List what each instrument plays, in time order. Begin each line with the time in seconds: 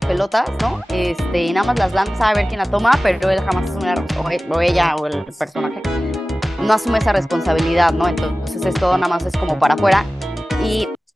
0.02 analog synth bass C#3, clean electric guitar E4 A#4 D#5, kick, closed hi-hat
0.17 muted clean electric guitar stroke, closed hi-hat
0.31 muted clean electric guitar stroke, closed hi-hat
0.46 analog synth bass C#2, clean electric guitar E4 A#4 D#5, closed hi-hat
0.60 analog synth bass G#2, kick, snare, clap, closed hi-hat
0.76 muted clean electric guitar stroke
0.89 analog synth bass A#1, analog polysynth A#3 D#4 E4 G#4, clean electric guitar E4 A#4 E5, closed hi-hat
1.05 clean electric guitar E4 A#4 D#5, closed hi-hat
1.18 analog synth bass B1, analog polysynth A#3 C#4 D#4 E4, clean electric guitar F#4 A#4 D#5, kick, closed hi-hat
1.25 analog polysynth F#4
1.34 muted clean electric guitar stroke
1.48 muted clean electric guitar stroke, closed hi-hat
1.63 analog synth bass B1, clean electric guitar F#4 A#4 D#5, closed hi-hat
1.77 analog synth bass G#1, kick, snare, clap, closed hi-hat
1.92 clean electric guitar F#4 A#4 D#5
2.06 analog synth bass A#1, clean electric guitar F#4 A#4 D#5, closed hi-hat
2.21 muted clean electric guitar stroke, closed hi-hat
2.35 analog synth bass B1, clean electric guitar F#4 A#4 F#5, kick, closed hi-hat
2.50 muted clean electric guitar stroke, closed hi-hat
2.64 analog synth bass B1, muted clean electric guitar stroke, closed hi-hat
2.79 clean electric guitar F#4 A#4 D#5, closed hi-hat
2.93 clean electric guitar F#4 A#4 D#5, kick, snare, clap, closed hi-hat
3.08 analog synth bass C#2, analog polysynth B4 D#5, muted clean electric guitar stroke
3.22 analog synth bass C#2, analog polysynth G#4 B4, muted clean electric guitar stroke, closed hi-hat
3.38 analog synth bass D2, analog polysynth F#4 A#4, clean electric guitar F#4 A#4 D#5, closed hi-hat
3.51 analog synth bass D#2, analog polysynth A#3 C#4 D#4 G4, clean electric guitar C#4 G4 A#4, kick, closed hi-hat
3.67 muted clean electric guitar stroke, closed hi-hat
3.81 muted clean electric guitar stroke, closed hi-hat
3.96 analog synth bass D#2, clean electric guitar C#4 G4 A#4, closed hi-hat
4.10 analog synth bass D#3, kick, snare, clap, closed hi-hat
4.25 clean electric guitar C#4 G4 A#4, closed hi-hat
4.39 clean electric guitar C#4 G4 C#5, closed hi-hat
4.54 analog synth bass D#2, muted clean electric guitar stroke, closed hi-hat
4.68 analog synth bass D#3, clean electric guitar C#4 G4 A#4, kick, closed hi-hat
4.83 muted clean electric guitar stroke, closed hi-hat
4.97 muted clean electric guitar stroke, closed hi-hat
5.12 analog synth bass G2, clean electric guitar C#4 G4 A#4, closed hi-hat
5.26 muted clean electric guitar stroke
5.41 muted clean electric guitar stroke
5.55 analog polysynth A#3 C#4 D#4 G4, clean electric guitar C#4 G4 C#5
5.70 clean electric guitar C#4 G4 A#4
5.84 analog synth bass C#2, analog polysynth B3 D#4 E4 G#4, clean electric guitar E4 G#4 B4, horn section E4 G#4 B4, kick, closed hi-hat
6.00 muted clean electric guitar stroke
6.13 horn section C#4 E4 G#4, muted clean electric guitar stroke, closed hi-hat
6.29 analog synth bass C#2, clean electric guitar E4 G#4 B4, closed hi-hat
6.42 analog synth bass C#3, horn section E4 G#4 B4, kick, snare, clap, closed hi-hat
6.58 analog synth bass C#3, horn section E4 G#4 C#5, clean electric guitar E4 G#4 B4
6.71 clean electric guitar E4 G#4 B4, closed hi-hat
6.87 analog synth bass C#2, horn section E4 G#4 C#5, muted clean electric guitar stroke, closed hi-hat
7.01 analog synth bass C#3, clean electric guitar E4 G#4 C#5, kick, closed hi-hat
7.16 analog synth bass C#3, muted clean electric guitar stroke, closed hi-hat
7.29 analog polysynth B3 D#4 E4 G#4, horn section E4 G#4 B4, muted clean electric guitar stroke, closed hi-hat
7.45 analog synth bass C#2, clean electric guitar E4 G#4 B4, closed hi-hat
7.59 horn section C#4 E4 G#4, clean electric guitar E4 G#4 B4, kick, snare, clap, closed hi-hat
7.74 analog synth bass E2, muted clean electric guitar stroke
7.88 analog synth bass C#2, analog polysynth A#3 D#4 E4 G#4, muted clean electric guitar stroke, closed hi-hat
8.03 analog synth bass C2, clean electric guitar E4 A#4 D#5, closed hi-hat
8.17 analog synth bass C#2, clean electric guitar E4 A#4 D#5, kick, closed hi-hat
8.32 muted clean electric guitar stroke
8.46 muted clean electric guitar stroke, closed hi-hat
8.62 analog synth bass C#2, clean electric guitar E4 A#4 D#5, closed hi-hat
8.75 analog synth bass C#3, muted clean electric guitar stroke, kick, snare, clap, closed hi-hat
8.91 analog synth bass C#3, clean electric guitar E4 A#4 D#5
9.05 clean electric guitar E4 A#4 E5, closed hi-hat
9.20 analog synth bass C#2, muted clean electric guitar stroke, closed hi-hat
9.34 analog synth bass C#3, clean electric guitar E4 A#4 D#5, kick, closed hi-hat
9.49 analog synth bass C#3, muted clean electric guitar stroke, closed hi-hat
9.63 analog polysynth A#3 D#4 E4 G#4, muted clean electric guitar stroke, closed hi-hat
9.78 analog synth bass G#2, clean electric guitar E4 A#4 D#5, closed hi-hat
9.92 analog synth bass C#2, kick, snare, clap, closed hi-hat
10.08 muted clean electric guitar stroke
10.21 analog synth bass A#1, clean electric guitar E4 A#4 E5, closed hi-hat
10.37 clean electric guitar E4 A#4 D#5, closed hi-hat
10.50 analog synth bass B1, analog polysynth C#4 D#4 F#4 A#4, horn section D#4 F#4 B4, clean electric guitar F#4 A#4 D#5, kick, closed hi-hat
10.66 muted clean electric guitar stroke
10.79 horn section D#4 F#4 A#4, muted clean electric guitar stroke, closed hi-hat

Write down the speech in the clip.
pelotas, ¿no? Este, y nada más las lanza a ver quién la toma, pero él jamás asume la, o, o ella o el personaje no asume esa responsabilidad, ¿no? Entonces es todo nada más es como para afuera y